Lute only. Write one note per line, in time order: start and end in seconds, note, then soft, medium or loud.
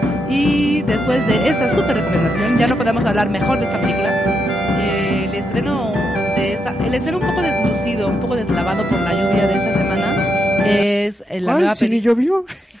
0.88 1.09 F3 medium
1.09 1.30 E3 medium
1.29 1.50 F3 medium
1.50 1.71 G3 medium
1.71 1.93 F3 medium
1.92 2.13 E3 medium
2.14 2.34 E3 medium
2.34 2.54 D3 medium
3.40 3.61 G3 medium
3.61 3.81 F3 medium
3.82 4.24 G3 medium
4.25 4.47 G3 medium
4.48 4.67 F3 medium
4.68 4.90 F3 medium
4.88 5.08 E3 medium
5.93 6.16 A3 medium
6.16 6.35 G3 medium
7.21 7.43 A3 medium
7.43 7.63 G3 medium
8.49 8.70 F3 medium
8.70 8.92 E3 medium
8.91 9.10 F3 medium
9.11 9.52 G3 medium
9.53 9.95 G3 medium
9.95 10.16 F3 medium
10.17 10.60 G3 medium
10.58 10.80 A3 medium